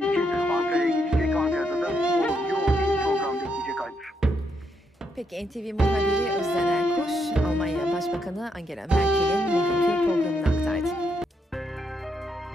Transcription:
Already playing: horsehead fiddle G4
0.08 dizi G5
0.16 horsehead fiddle F4, dizi F5
0.33 frame drum
0.75 horsehead fiddle D#4
1.12 horsehead fiddle D#4, dizi D#5, frame drum
1.51 horsehead fiddle F4, frame drum
1.87 horsehead fiddle G4, dizi F5, frame drum
1.91 horsehead fiddle F4
2.24 horsehead fiddle A#4, dizi G5
2.28 horsehead fiddle G4, frame drum
2.36 dizi A#5
2.42 dizi G5
2.67 frame drum
3.05 frame drum
3.45 dizi A#5, frame drum
4.23 frame drum
4.63 frame drum
5.01 frame drum
5.41 frame drum
5.79 horsehead fiddle G4, dizi G5, frame drum
6.19 frame drum
6.32 horsehead fiddle G4
6.39 horsehead fiddle F4, dizi E5
6.57 dizi F5, frame drum
6.97 horsehead fiddle D#4
7.36 horsehead fiddle D#4, dizi D#5, frame drum
7.74 horsehead fiddle F4, dizi F5, frame drum
8.14 frame drum
8.53 frame drum
8.89 horsehead fiddle G4, dizi G5, frame drum
9.32 frame drum
9.48 horsehead fiddle F4, dizi F5
9.70 frame drum
10.06 horsehead fiddle D#4, dizi D#5
10.44 dizi D#5, frame drum
10.49 horsehead fiddle D#4
10.84 horsehead fiddle F4, dizi F5, frame drum
10.92 dizi G5
10.99 dizi F5

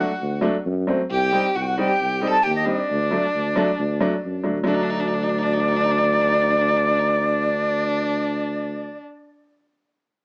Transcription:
Already playing: violin F#4, flute F#5
0.21 tuba D2
0.41 upright piano F#3 A3 D4
0.66 tuba F#2
0.87 upright piano F#3 A3 C4
1.10 tuba C2, violin G4, flute G5
1.32 upright piano G3 C4 D#4
1.55 tuba C2, violin F#4, flute F#5
1.62 violin F#4, flute G5
1.67 flute F#5
1.77 upright piano G3 C4 D#4, violin G4, flute G5
2.01 tuba C2
2.21 upright piano G3 C4 D#4
2.27 violin A4, flute A5
2.42 tuba D#2, violin G4, flute G5
2.55 flute D#5
2.64 upright piano G3 C4 D#4, violin D4, flute D5
2.90 tuba D2
3.11 upright piano F#3 A3 D4
3.35 tuba D2
3.56 upright piano F#3 A3 D4
3.79 tuba D2
4.01 upright piano F#3 A3 D4
4.25 tuba F#2
4.44 tuba D2, upright piano F#3 A3 D4
4.64 tuba D2, upright piano F#3 A3 D4, violin D4, flute D5
4.74 violin D#4
4.83 violin D4
4.90 violin D#4
5.00 violin D4
5.08 violin D#4
5.14 violin D4
5.23 violin D#4
5.29 violin D4
5.38 violin D#4
5.43 violin D4
5.53 violin D#4
5.60 violin D4
5.68 violin D#4
5.76 violin D4
5.83 violin D#4
5.91 violin D4
5.98 violin D#4
6.04 violin D4
6.12 violin D#4
6.21 violin D4
6.28 violin D#4
6.34 violin D4
6.42 violin D#4
6.51 violin D4
6.57 violin D4 D#4
6.68 violin D#4
6.77 violin D4
6.85 violin D#4
6.91 violin D4
6.99 violin D#4
7.08 violin D4
7.15 violin D#4
7.23 violin D4

